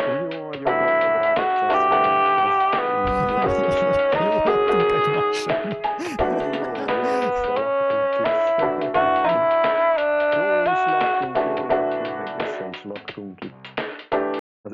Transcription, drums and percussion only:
0.31 closed hi-hat
0.53 kick, closed hi-hat
0.67 kick, closed hi-hat
0.88 closed hi-hat
1.01 closed hi-hat
1.23 closed hi-hat
1.36 snare, closed hi-hat
1.56 closed hi-hat
1.70 closed hi-hat
1.92 closed hi-hat
2.04 kick, closed hi-hat
2.26 closed hi-hat
2.38 kick, closed hi-hat
2.60 closed hi-hat
2.72 snare, closed hi-hat
3.07 kick, closed hi-hat
3.29 closed hi-hat
3.42 kick, closed hi-hat
3.63 closed hi-hat
3.77 closed hi-hat
3.99 closed hi-hat
4.12 snare, closed hi-hat
4.32 closed hi-hat
4.46 closed hi-hat
4.68 closed hi-hat
4.80 kick, closed hi-hat
5.01 closed hi-hat
5.14 kick, closed hi-hat
5.36 closed hi-hat
5.49 snare, closed hi-hat
5.71 kick, closed hi-hat
5.84 snare, closed hi-hat
6.05 kick, closed hi-hat
6.19 kick, closed hi-hat
6.40 closed hi-hat
6.53 closed hi-hat
6.75 closed hi-hat
6.88 snare, closed hi-hat
7.22 closed hi-hat
7.44 closed hi-hat
7.56 kick, closed hi-hat
7.90 kick, closed hi-hat
8.12 closed hi-hat
8.25 snare, closed hi-hat
8.47 closed hi-hat
8.59 kick, closed hi-hat
8.81 closed hi-hat
8.94 kick, closed hi-hat
9.16 closed hi-hat
9.29 closed hi-hat
9.51 closed hi-hat
9.64 snare, closed hi-hat
9.98 closed hi-hat
10.20 closed hi-hat
10.32 kick, closed hi-hat
10.66 kick, closed hi-hat
10.88 closed hi-hat
11.01 snare, closed hi-hat
11.22 kick, closed hi-hat
11.35 snare, closed hi-hat
11.57 kick, closed hi-hat
11.70 kick, closed hi-hat
11.91 closed hi-hat
12.05 closed hi-hat
12.27 closed hi-hat
12.40 snare, closed hi-hat
12.74 closed hi-hat
12.96 closed hi-hat
13.08 kick, closed hi-hat
13.42 kick, closed hi-hat
13.64 closed hi-hat
13.77 snare, closed hi-hat
13.99 closed hi-hat
14.12 kick, closed hi-hat
14.34 closed hi-hat

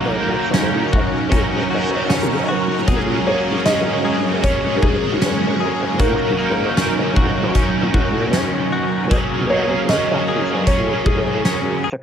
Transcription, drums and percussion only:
0.54 snare, closed hi-hat
0.93 kick
1.32 kick, closed hi-hat
2.10 snare, closed hi-hat
2.88 kick, closed hi-hat
3.65 snare, closed hi-hat
4.43 kick, closed hi-hat
4.83 kick
5.22 snare, closed hi-hat
5.99 kick, closed hi-hat
6.77 snare, closed hi-hat
7.16 kick
7.55 kick, closed hi-hat
7.94 kick
8.33 snare, closed hi-hat
9.11 kick, closed hi-hat
9.89 snare, closed hi-hat
10.67 kick, closed hi-hat
11.06 kick
11.45 snare, closed hi-hat

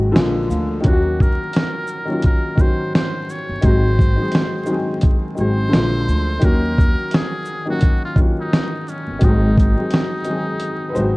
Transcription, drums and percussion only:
0.16 snare, closed hi-hat
0.51 shaker
0.84 kick, closed hi-hat
1.20 kick, shaker
1.53 snare, closed hi-hat
1.87 shaker
2.22 kick, closed hi-hat
2.58 kick, shaker
2.95 snare, closed hi-hat
3.29 shaker
3.62 kick, closed hi-hat
3.99 kick, shaker
4.32 snare, closed hi-hat
4.66 shaker
5.01 kick, closed hi-hat
5.37 shaker
5.73 snare, closed hi-hat
6.08 shaker
6.42 kick, closed hi-hat
6.78 kick, shaker
7.11 snare, closed hi-hat
7.45 shaker
7.81 kick, closed hi-hat
8.16 kick, shaker
8.53 snare, closed hi-hat
8.88 shaker
9.21 kick, closed hi-hat
9.58 kick, closed hi-hat, shaker
9.90 snare, closed hi-hat
10.24 closed hi-hat, shaker
10.60 closed hi-hat
10.96 shaker

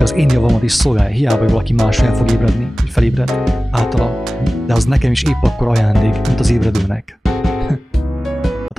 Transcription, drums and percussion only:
0.00 kick, ride
0.30 clap, ride
0.49 kick, snare, ride
0.80 kick, clap, ride
0.91 snare
0.99 kick, ride
1.30 clap, ride
1.49 kick, snare, ride
1.79 clap, ride
1.99 kick, ride
2.29 clap, ride
2.48 kick, snare, ride
2.78 kick, clap, ride
2.88 snare
2.97 kick, ride
3.13 snare
3.28 clap, ride
3.47 kick, snare, ride
3.78 clap, ride
3.97 kick, ride
4.27 clap, ride
4.46 kick, snare, ride
4.76 kick, clap, ride
4.87 snare
4.95 kick, ride
5.27 clap, ride
5.45 kick, snare, ride
5.76 clap, ride
5.95 kick, snare
6.12 snare
6.26 snare, clap
6.45 kick, snare
6.61 snare
6.76 snare, clap
7.25 kick, snare, crash
7.44 kick, snare, crash
7.94 kick, closed hi-hat
8.25 closed hi-hat
8.44 kick, snare, closed hi-hat

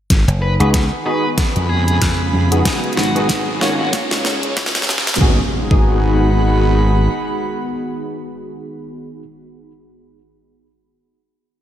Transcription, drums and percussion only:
0.10 kick, snare, closed hi-hat
0.28 closed hi-hat
0.60 closed hi-hat
0.74 kick, snare, closed hi-hat
1.38 kick, snare, closed hi-hat
1.56 closed hi-hat
1.88 closed hi-hat
2.02 kick, snare, closed hi-hat
2.52 closed hi-hat
2.65 kick, snare, closed hi-hat
2.84 closed hi-hat
2.93 closed hi-hat
2.97 snare
3.03 closed hi-hat
3.16 closed hi-hat
3.29 kick, snare, closed hi-hat
3.61 snare
3.93 kick, snare, closed hi-hat
4.11 snare, closed hi-hat
4.25 snare
4.43 closed hi-hat
4.57 kick, snare, closed hi-hat
4.66 snare
4.75 snare, closed hi-hat
4.82 snare
4.89 snare
4.98 snare
5.07 snare, closed hi-hat
5.14 snare
5.21 kick
5.71 kick

